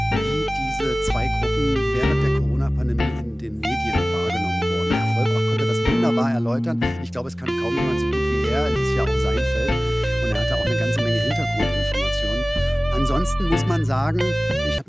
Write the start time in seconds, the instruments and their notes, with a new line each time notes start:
Already playing: electric slide guitar G5
0.11 upright bass G1, clean electric guitar A3 C#4 G4 A#4
0.16 electric slide guitar A4
0.48 electric slide guitar G5
0.80 electric slide guitar A4
1.07 upright bass A1, electric slide guitar G5
1.43 electric slide guitar A4
1.76 electric slide guitar G4
2.03 upright bass C#2, clean electric guitar A3 C#4 G4 A#4
2.98 upright bass D2, clean electric guitar D3 C4 F4 A4
3.65 electric slide guitar G5
3.93 upright bass F2, clean electric guitar D3 C4 F4 A4
3.98 electric slide guitar A4
4.30 electric slide guitar G5
4.62 electric slide guitar A4
4.90 upright bass A2, clean electric guitar A3 C#4 G4 A#4, electric slide guitar G5
5.26 electric slide guitar A4
5.59 electric slide guitar A4
5.85 upright bass A#2, clean electric guitar A3 C#4 G4 A#4
6.81 upright bass F2, clean electric guitar D3 C4 F4 A4
7.48 electric slide guitar F4
7.77 upright bass D2, clean electric guitar D3 C4 F4 A4
8.13 electric slide guitar G4
8.44 electric slide guitar A4
8.73 upright bass C2, electric slide guitar G4
9.07 electric slide guitar A4
9.37 electric slide guitar C5
9.68 upright bass A#1, clean electric guitar D3 C4 F4 A4, electric slide guitar A4
10.04 electric slide guitar C5
10.35 electric slide guitar D5
10.65 upright bass A1, electric slide guitar C5
10.99 electric slide guitar D5
11.31 electric slide guitar F5
11.60 upright bass G1, clean electric guitar D3 C4 F4 A4, electric slide guitar D5
11.94 electric slide guitar D5
12.56 upright bass F1
13.52 upright bass A1, clean electric guitar D3 C4 F4 A4
14.21 electric slide guitar C5
14.50 upright bass D2, electric slide guitar D5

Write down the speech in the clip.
wie diese zwei Gruppen während der Corona-Pandemie in den Medien wahrgenommen wurden. Herr Vollbracht konnte das wunderbar erläutern. Ich glaube, es kann kaum jemand so gut wie er. Es ist ja auch sein Feld. Und er hatte auch eine ganze Menge Hintergrundinformationen. Ansonsten muss man sagen, ich habe